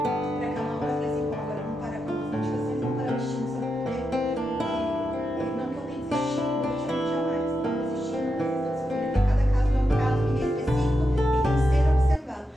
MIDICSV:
0, 0, Header, 1, 4, 480
1, 0, Start_track
1, 0, Tempo, 759494
1, 28, Time_signature, 4, 2, 24, 8
1, 7683, End_track
2, 0, Start_track
2, 0, Title_t, "Steel-string acoustic guitar"
2, 0, Program_c, 0, 25
2, 0, Note_on_c, 0, 50, 61
2, 0, Note_on_c, 0, 65, 85
2, 30, Note_on_c, 0, 59, 92
2, 36, Note_on_c, 0, 43, 70
2, 348, Note_off_c, 0, 50, 0
2, 348, Note_off_c, 0, 65, 0
2, 356, Note_on_c, 0, 50, 47
2, 507, Note_off_c, 0, 50, 0
2, 515, Note_on_c, 0, 50, 61
2, 827, Note_off_c, 0, 50, 0
2, 837, Note_on_c, 0, 50, 48
2, 985, Note_off_c, 0, 43, 0
2, 992, Note_on_c, 0, 43, 59
2, 1314, Note_on_c, 0, 65, 47
2, 1468, Note_on_c, 0, 45, 57
2, 1470, Note_off_c, 0, 59, 0
2, 1780, Note_off_c, 0, 45, 0
2, 1782, Note_on_c, 0, 47, 59
2, 1931, Note_off_c, 0, 43, 0
2, 1934, Note_off_c, 0, 65, 0
2, 1944, Note_off_c, 0, 47, 0
2, 1946, Note_on_c, 0, 48, 78
2, 1952, Note_on_c, 0, 58, 52
2, 1956, Note_off_c, 0, 50, 0
2, 2288, Note_on_c, 0, 60, 43
2, 2428, Note_off_c, 0, 48, 0
2, 2438, Note_on_c, 0, 52, 62
2, 2442, Note_off_c, 0, 58, 0
2, 2444, Note_on_c, 0, 58, 46
2, 2603, Note_off_c, 0, 60, 0
2, 2605, Note_on_c, 0, 60, 83
2, 2753, Note_off_c, 0, 58, 0
2, 2756, Note_off_c, 0, 60, 0
2, 2756, Note_on_c, 0, 58, 47
2, 2759, Note_on_c, 0, 62, 78
2, 2908, Note_on_c, 0, 64, 92
2, 2927, Note_on_c, 0, 43, 60
2, 3229, Note_off_c, 0, 62, 0
2, 3243, Note_on_c, 0, 60, 49
2, 3393, Note_off_c, 0, 52, 0
2, 3413, Note_on_c, 0, 52, 62
2, 3855, Note_off_c, 0, 58, 0
2, 3858, Note_off_c, 0, 43, 0
2, 3858, Note_off_c, 0, 60, 0
2, 3861, Note_off_c, 0, 52, 0
2, 3864, Note_on_c, 0, 62, 90
2, 3877, Note_on_c, 0, 48, 78
2, 4022, Note_off_c, 0, 64, 0
2, 4029, Note_on_c, 0, 64, 71
2, 4186, Note_off_c, 0, 62, 0
2, 4193, Note_on_c, 0, 62, 76
2, 4345, Note_off_c, 0, 64, 0
2, 4350, Note_on_c, 0, 52, 61
2, 4353, Note_off_c, 0, 48, 0
2, 4353, Note_on_c, 0, 64, 90
2, 4828, Note_on_c, 0, 43, 62
2, 4831, Note_off_c, 0, 62, 0
2, 4831, Note_on_c, 0, 58, 50
2, 5140, Note_on_c, 0, 60, 49
2, 5298, Note_off_c, 0, 52, 0
2, 5306, Note_on_c, 0, 52, 66
2, 5616, Note_off_c, 0, 60, 0
2, 5624, Note_on_c, 0, 60, 49
2, 5768, Note_off_c, 0, 52, 0
2, 5769, Note_off_c, 0, 43, 0
2, 5769, Note_off_c, 0, 60, 0
2, 5770, Note_off_c, 0, 58, 0
2, 5776, Note_on_c, 0, 43, 72
2, 5782, Note_on_c, 0, 59, 54
2, 5791, Note_off_c, 0, 64, 0
2, 6100, Note_on_c, 0, 65, 46
2, 6255, Note_on_c, 0, 50, 55
2, 6271, Note_on_c, 0, 67, 79
2, 6582, Note_off_c, 0, 65, 0
2, 6584, Note_on_c, 0, 65, 50
2, 6736, Note_off_c, 0, 50, 0
2, 6744, Note_on_c, 0, 50, 61
2, 6746, Note_off_c, 0, 67, 0
2, 6748, Note_on_c, 0, 71, 70
2, 7060, Note_off_c, 0, 71, 0
2, 7063, Note_on_c, 0, 69, 79
2, 7226, Note_off_c, 0, 50, 0
2, 7229, Note_off_c, 0, 69, 0
2, 7233, Note_on_c, 0, 50, 59
2, 7233, Note_on_c, 0, 67, 84
2, 7683, Note_off_c, 0, 43, 0
2, 7683, Note_off_c, 0, 50, 0
2, 7683, Note_off_c, 0, 59, 0
2, 7683, Note_off_c, 0, 65, 0
2, 7683, Note_off_c, 0, 67, 0
2, 7683, End_track
3, 0, Start_track
3, 0, Title_t, "Upright bass"
3, 0, Program_c, 1, 32
3, 5786, Note_on_c, 1, 31, 83
3, 6253, Note_off_c, 1, 31, 0
3, 6261, Note_on_c, 1, 33, 89
3, 6558, Note_off_c, 1, 33, 0
3, 6745, Note_on_c, 1, 35, 97
3, 7214, Note_off_c, 1, 35, 0
3, 7232, Note_on_c, 1, 36, 91
3, 7683, Note_off_c, 1, 36, 0
3, 7683, End_track
4, 0, Start_track
4, 0, Title_t, "Muted upright bass strokes"
4, 6579, Note_on_c, 9, 29, 39
4, 6643, Note_off_c, 9, 29, 0
4, 7683, End_track
0, 0, End_of_file